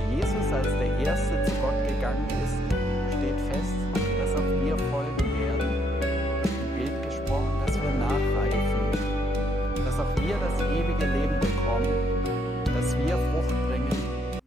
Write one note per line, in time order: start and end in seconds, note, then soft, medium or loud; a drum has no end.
0.00 0.20 F#1 medium
0.00 0.18 D3 medium
0.00 0.22 A3 soft
0.00 0.24 A3 medium
0.00 0.19 D4 medium
0.00 0.22 D4 medium
0.00 0.19 E4 medium
0.00 0.22 A4 medium
0.00 2.66 A4 medium
0.00 0.20 D5 medium
0.00 0.19 E5 medium
0.00 3.91 A5 medium
0.22 2.26 G1 loud
0.22 2.67 G3 medium
0.22 0.64 G3 medium
0.22 0.64 A3 medium
0.22 3.92 D4 medium
0.22 0.63 D4 medium
0.22 0.62 G4 medium
0.22 0.66 A4 medium
0.22 2.69 G5 medium
0.22 kick loud
0.22 ride medium
0.63 1.04 A3 medium
0.63 1.46 D4 soft
0.63 1.05 D4 medium
0.63 1.05 G4 medium
0.63 1.03 B4 medium
0.63 ride soft
1.05 1.46 G3 medium
1.05 1.46 A3 medium
1.05 1.45 D4 medium
1.05 2.67 G4 medium
1.05 1.44 G4 medium
1.05 2.67 C#5 medium
1.05 ride medium
1.45 1.86 G3 medium
1.45 1.86 A3 medium
1.45 1.87 D4 medium
1.45 2.67 D4 medium
1.45 1.87 G4 medium
1.45 snare medium
1.45 ride medium
1.87 2.29 G3 medium
1.87 2.29 A3 medium
1.87 2.28 D4 medium
1.87 2.27 G4 medium
1.87 ride soft
2.28 2.69 E1 medium
2.28 2.69 A3 soft
2.28 2.69 D4 medium
2.28 2.70 G4 medium
2.28 ride medium
2.69 3.91 F#1 medium
2.69 3.12 F#3 medium
2.69 3.52 F#3 medium
2.69 3.12 B3 medium
2.69 3.11 D4 medium
2.69 3.10 F#4 medium
2.69 3.93 B4 medium
2.69 3.95 B4 medium
2.69 5.16 F#5 medium
2.69 kick loud
2.69 ride medium
3.11 3.53 B3 soft
3.11 3.93 D4 soft
3.11 3.53 D4 soft
3.11 3.53 F#4 medium
3.11 ride soft
3.53 3.92 F#3 medium
3.53 3.94 F#3 medium
3.53 3.95 B3 medium
3.53 3.95 D4 medium
3.53 3.94 F#4 medium
3.53 ride medium
3.93 4.74 F#1 medium
3.93 4.37 F#2 soft
3.93 4.37 C#3 medium
3.93 5.15 F#3 medium
3.93 4.34 F#3 medium
3.93 4.35 A#3 medium
3.93 4.36 C#4 medium
3.93 4.36 F#4 medium
3.93 4.85 A#4 medium
3.93 5.18 A#4 medium
3.93 7.65 C#5 medium
3.93 7.64 C#6 medium
3.93 snare loud
3.93 ride medium
4.35 4.77 F#3 medium
4.35 4.78 A#3 medium
4.35 5.17 C#4 soft
4.35 4.77 C#4 medium
4.35 4.76 F#4 medium
4.35 ride soft
4.77 5.17 B1 medium
4.77 5.18 F#3 soft
4.77 5.19 A#3 soft
4.77 5.18 C#4 soft
4.77 5.18 F#4 medium
4.77 5.19 F#4 soft
4.77 ride medium
5.17 7.23 C#2 loud
5.17 7.63 C#3 medium
5.17 5.60 C#3 medium
5.17 5.61 E3 medium
5.17 5.60 C#4 medium
5.17 5.59 E4 medium
5.17 7.65 G4 medium
5.17 5.58 G4 medium
5.17 5.62 A4 medium
5.17 7.65 E5 medium
5.17 kick loud
5.17 ride medium
5.59 7.22 G3 soft
5.59 6.00 C#4 soft
5.59 6.01 E4 medium
5.59 6.02 G4 medium
5.59 6.01 B4 medium
5.59 ride soft
6.00 6.42 E3 medium
6.00 7.63 C#4 medium
6.00 6.42 C#4 medium
6.00 6.42 E4 medium
6.00 6.41 G4 medium
6.00 7.73 C#5 medium
6.00 ride medium
6.42 6.85 C#3 soft
6.42 6.82 E3 soft
6.42 6.83 C#4 medium
6.42 7.63 E4 medium
6.42 6.84 E4 medium
6.42 6.84 G4 medium
6.42 snare loud
6.42 ride medium
6.83 7.26 E3 medium
6.83 7.26 C#4 medium
6.83 7.26 E4 medium
6.83 7.24 G4 medium
6.83 ride soft
7.25 7.65 F#1 medium
7.25 7.68 C#4 soft
7.25 7.68 E4 medium
7.25 7.67 G4 medium
7.25 ride medium
7.67 9.71 G1 loud
7.67 8.09 G2 medium
7.67 8.09 D3 medium
7.67 8.50 G3 medium
7.67 8.09 G3 medium
7.67 8.09 B3 medium
7.67 8.08 D4 medium
7.67 8.07 G4 medium
7.67 8.10 A4 medium
7.67 11.37 B4 medium
7.67 10.14 D5 medium
7.67 10.14 G5 medium
7.67 10.14 D6 medium
7.67 kick loud
7.67 ride medium
8.08 8.49 G3 soft
8.08 8.50 B3 soft
8.08 8.90 D4 soft
8.08 8.51 D4 medium
8.08 8.50 G4 medium
8.08 8.53 G4 medium
8.08 ride soft
8.50 8.91 G3 medium
8.50 10.13 G3 medium
8.50 8.91 B3 medium
8.50 8.91 D4 medium
8.50 8.90 G4 medium
8.50 8.95 A4 medium
8.50 ride medium
8.91 9.34 G2 medium
8.91 9.34 D3 medium
8.91 9.31 G3 medium
8.91 9.32 B3 medium
8.91 10.13 D4 medium
8.91 9.33 D4 medium
8.91 9.33 G4 medium
8.91 9.82 B4 medium
8.91 snare loud
8.91 ride medium
9.32 9.75 G3 medium
9.32 9.75 B3 medium
9.32 9.74 D4 medium
9.32 9.73 G4 medium
9.32 ride soft
9.74 10.15 E1 medium
9.74 10.17 G3 soft
9.74 10.16 B3 soft
9.74 10.17 D4 soft
9.74 10.16 G4 medium
9.74 ride medium
10.16 11.37 F#1 loud
10.16 10.58 F#2 medium
10.16 10.58 C#3 medium
10.16 11.38 F#3 medium
10.16 10.59 F#3 medium
10.16 10.58 B3 medium
10.16 10.57 C#4 medium
10.16 10.56 F#4 medium
10.16 10.28 A4 medium
10.16 12.64 C#5 medium
10.16 14.39 F#5 medium
10.16 12.64 C#6 medium
10.16 kick loud
10.16 ride medium
10.57 10.98 F#3 soft
10.57 10.98 B3 medium
10.57 11.38 C#4 medium
10.57 10.99 C#4 medium
10.57 10.99 F#4 medium
10.57 10.98 B4 medium
10.57 ride medium
10.99 11.40 F#3 medium
10.99 11.41 B3 medium
10.99 11.40 C#4 medium
10.99 11.40 F#4 medium
10.99 11.39 F#4 medium
10.99 11.43 C#5 medium
10.99 ride medium
11.40 12.21 F#1 medium
11.40 11.83 F#2 medium
11.40 11.83 C#3 medium
11.40 12.62 F#3 medium
11.40 11.80 F#3 medium
11.40 11.81 A#3 medium
11.40 11.82 C#4 medium
11.40 11.82 F#4 medium
11.40 12.65 A#4 medium
11.40 12.67 A#4 medium
11.40 snare loud
11.40 ride medium
11.81 12.23 F#3 medium
11.81 12.23 A#3 medium
11.81 12.63 C#4 medium
11.81 12.22 C#4 medium
11.81 12.21 F#4 medium
11.81 ride soft
12.22 12.64 A#1 medium
12.22 12.64 F#3 soft
12.22 12.65 A#3 medium
12.22 12.65 C#4 medium
12.22 12.65 F#4 medium
12.22 12.64 F#4 medium
12.22 ride medium
12.65 14.39 B1 loud
12.65 13.07 B2 medium
12.65 13.07 F#3 medium
12.65 13.07 B3 medium
12.65 13.48 B3 medium
12.65 13.06 D4 medium
12.65 13.05 F#4 medium
12.65 14.39 B4 medium
12.65 14.39 D5 medium
12.65 14.39 D6 medium
12.65 kick loud
12.65 ride medium
13.06 13.47 B3 soft
13.06 13.48 D4 medium
13.06 13.48 F#4 medium
13.06 13.90 F#4 medium
13.06 ride soft
13.47 13.90 F#3 medium
13.47 13.89 B3 medium
13.47 14.39 B3 medium
13.47 13.89 D4 medium
13.47 13.88 F#4 medium
13.47 ride medium
13.89 14.32 B2 medium
13.89 14.29 F#3 medium
13.89 14.30 B3 medium
13.89 14.31 D4 medium
13.89 14.31 F#4 medium
13.89 14.39 F#4 medium
13.89 snare loud
13.89 ride medium
14.30 14.39 F#3 medium
14.30 14.39 B3 medium
14.30 14.39 D4 medium
14.30 14.39 F#4 medium
14.30 ride soft